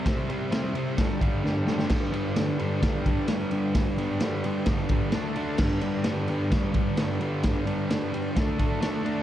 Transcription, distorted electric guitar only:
X:1
M:4/4
L:1/8
Q:1/4=130
K:Gmix
V:1 name="Distorted electric guitar" clef=bass
[C,G,C] [C,G,C] [C,G,C] [C,G,C] [G,,D,G,] [G,,D,G,] [G,,D,G,] [G,,D,G,] | [G,,D,G,] [G,,D,G,] [G,,D,G,] [G,,D,G,] [G,,D,G,] [G,,D,G,] [G,,D,G,] [G,,D,G,] | [G,,D,G,] [G,,D,G,] [G,,D,G,] [G,,D,G,] [G,,D,G,] [G,,D,G,] [D,A,D] [D,A,D] | [G,,D,G,] [G,,D,G,] [G,,D,G,] [G,,D,G,] [G,,D,G,] [G,,D,G,] [G,,D,G,] [G,,D,G,] |
[G,,D,G,] [G,,D,G,] [G,,D,G,] [G,,D,G,] [D,A,D] [D,A,D] [D,A,D] [D,A,D] |]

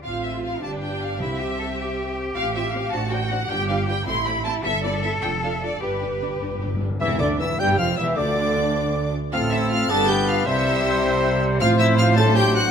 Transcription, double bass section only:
X:1
M:6/8
L:1/8
Q:3/8=104
K:C
V:1 name="Double bass section" clef=bass
A,,,3 G,,,3 | C,,6 | A,,,3 A,,,3 | G,,,3 A,,,3 |
G,,,3 F,,,3 | G,,,3 G,,,3 | E,,, D,, E,,, G,,, F,,, E,,, | D,,4- D,, z |
A,,,3 G,,,3 | C,,6 | A,,,6 |]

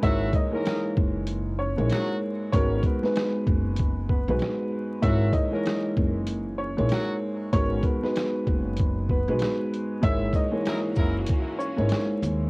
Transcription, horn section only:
X:1
M:4/4
L:1/16
Q:"Swing 16ths" 1/4=96
K:F#mix
V:1 name="Horn section"
[F,F]2 z [A,A]3 z6 [F,F]2 z2 | z16 | [F,F]2 z [A,A]3 z6 [F,F]2 z2 | z16 |
z4 [F,EA] z [F,EA]2 z8 |]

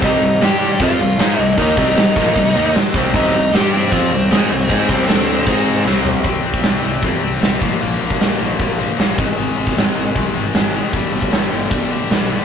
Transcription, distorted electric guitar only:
X:1
M:4/4
L:1/8
Q:1/4=154
K:Cm
V:1 name="Distorted electric guitar" clef=bass
[C,G,C] [C,G,] [G,DG]2 [F,CF] [C,G,] [A,EA] [C,G,] | [E,B,E] [C,G,C] [C,G,] [B,,F,B,] [C,G,] [E,B,E] z [C,G,C] | [C,G,C] [C,G,] [G,DG]2 [F,CF] [C,G,] [A,EA] [C,G,] | [A,EA] [C,G,C] [D,=A,D]2 [_A,EA]2 [C,G,C]2 |
[C,G,C] [C,G,C] [C,G,C] [C,G,C] [C,G,C] [C,G,C] [C,G,C] [B,,F,B,] | [B,,F,B,] [B,,F,B,] [B,,F,B,] [B,,F,B,] [B,,F,B,] [B,,F,B,] [B,,F,B,] [A,,E,A,] | [A,,E,A,] [A,,E,A,] [A,,E,A,] [A,,E,A,] [A,,E,A,] [A,,E,A,] [A,,E,A,] [A,,E,A,] | [G,,D,G,] [G,,D,G,] [G,,D,G,] [G,,D,G,] [G,,D,G,] [G,,D,G,] [G,,D,G,] [G,,D,G,] |]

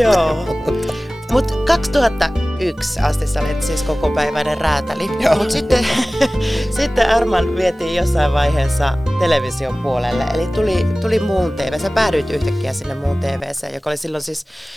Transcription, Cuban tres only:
X:1
M:4/4
L:1/8
Q:1/4=143
K:Cdor
V:1 name="Cuban tres"
D2 A2 D A2 d- | d G2 d2 =B d2 | C2 c2 C c2 c- | c ^f2 c2 A c2 |
=B,2 F2 B, F2 c- | c E2 c2 G c2 | [K:Bbmix] D2 F2 B d2 B- | B E2 B2 E2 A |]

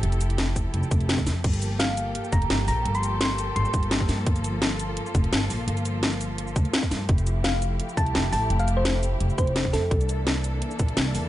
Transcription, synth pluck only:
X:1
M:4/4
L:1/16
Q:1/4=170
K:Gdor
V:1 name="Synth pluck"
z16 | z4 f2 z4 b2 z2 b2 | z c'3 c'2 z2 c'3 z4 z | z16 |
z16 | z4 f2 z4 a2 z2 a2 | z f2 c2 z4 z c2 z2 A2 | z16 |]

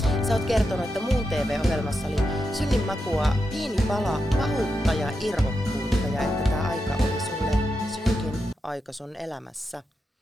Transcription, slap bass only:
X:1
M:4/4
L:1/16
Q:"Swing 16ths" 1/4=112
K:Edor
V:1 name="Slap bass" clef=bass
E,,,2 E,,,2 B,,,2 z2 G,,,2 A,,,2 B,,,2 F,,,2 | G,,,2 z G,,, G,,2 z G,,, G,,,2 z2 D,,2 ^G,,,2 | A,,,2 A,,,2 B,,,2 z2 G,,,2 A,,,2 B,,,2 F,,,2 | F,,,2 z F,,, F,,2 z F,,, C,,2 z2 A,,,2 ^A,,,2 |]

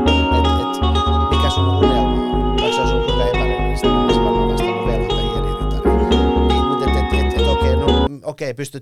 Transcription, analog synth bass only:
X:1
M:4/4
L:1/16
Q:1/4=119
K:F#
V:1 name="Analog synth bass" clef=bass
D,,2 D,,3 z D,,2 D,,2 D,,2 F,,2 G,,,2- | G,,,2 G,,,3 z G,,,2 G,,,2 G,,,2 G,,,2 E,,,2 | F,,,2 F,,,3 z F,,,2 F,,,2 F,,,2 G,,,2 ^B,,,2 | C,,2 C,,3 z C,,2 C,,2 C,,2 D,,2 =D,,2 |]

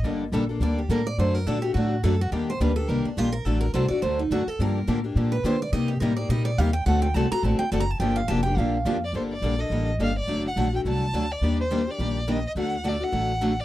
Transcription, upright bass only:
X:1
M:4/4
L:1/8
Q:"Swing" 1/4=211
K:Gm
V:1 name="Upright bass" clef=bass
G,,,2 B,,,2 D,,2 A,,2 | ^F,,2 B,,2 A,,2 F,,2 | E,,2 D,,2 C,, z B,,,2 | A,,,2 C,, z D,,2 ^F,, z |
G,,2 A,,2 B,,2 D,2 | C,2 A,,2 B,,2 E,,2 | D,,2 C,, z A,,, z ^F,,,2 | G,,,2 F,,,2 B,,,2 F,,2 |
G,,,2 B,,,2 A,,,2 G,,,2 | ^F,,,2 B,,,2 C,,2 D,,2 | E,,4 B,,,4 | D,,4 A,,,4 |]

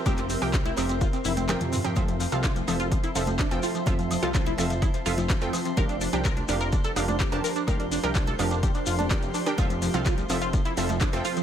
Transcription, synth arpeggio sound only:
X:1
M:4/4
L:1/16
Q:1/4=126
K:F
V:1 name="Synth arpeggio sound"
G C C G C E C C F C E C C z C C | F F, F, F, F F, F, F F, E F, F, D F, F F, | F F, F, F F, E F, F, E F, F F, F, z F, F, | B D D D B D D B D A D D G D B D |
B D D B D A D D G D F D D z D D | F F, F, F, F F, F, F F, E F, F, D F, F F, |]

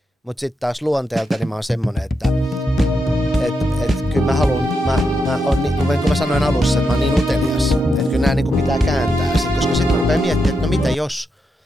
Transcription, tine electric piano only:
X:1
M:4/4
L:1/8
Q:1/4=110
K:Cm
V:1 name="Tine electric piano"
z8 | [C,CEBe] z [C,CEBe]3 z2 [F,CEGA]- | [F,CEGA] z [F,CEGA]3 z3 | [C,B,CEB]2 z [C,CDEG] [C,B,CEB]3 [F,CEGA]- |
[F,CEGA]2 z [F,CEGA] [F,CEGA]3 z |]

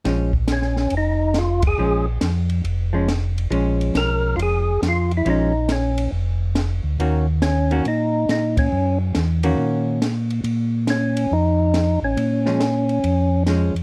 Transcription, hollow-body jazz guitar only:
X:1
M:4/4
L:1/8
Q:"Swing" 1/4=138
K:Bbm
V:1 name="Hollow-body jazz guitar" clef=bass
[F,A,D] z6 z | [F,A,D] z4 [F,A,D] z2 | [F,A,D]4- [F,A,D] z3 | [F,A,D] z6 z |
[E,B,DG] z2 [E,B,DG] z4 | z3 [E,B,DG]3 z2 | z8 | z [F,A,D] z4 [F,A,D] z |]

